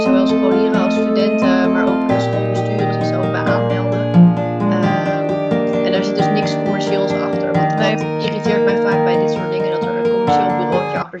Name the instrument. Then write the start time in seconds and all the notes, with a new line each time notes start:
steel-string acoustic guitar
Already playing: A3 A4 D#5
0.05 C4
0.29 A4
0.51 F4
0.74 A3 D#5
0.96 A4
1.19 D#5
1.42 C4
1.64 A4
1.87 F4
2.09 A#2 G4
2.33 D#4
2.55 G4
2.78 D#3
3.01 D#4
3.23 A#3
3.47 A#2 G#4
3.70 D4
3.92 G#4
4.14 F3
4.36 D4
4.60 G#3
4.82 D#3 G4
5.05 D4
5.29 G4
5.51 A#3
5.73 D4
5.95 A#3
6.19 D#3 G4
6.42 D4
6.66 G4
6.87 A#3
7.10 D4
7.33 A#3
7.54 D#3
7.77 D#4
8.01 A#4
8.23 D#4
8.45 A#3
8.69 A#4
8.92 D#3
9.14 D#4
9.36 A#4
9.60 D#4
9.82 A#3
10.05 A#4
10.27 D3
10.49 D4
10.72 G#4
10.96 D4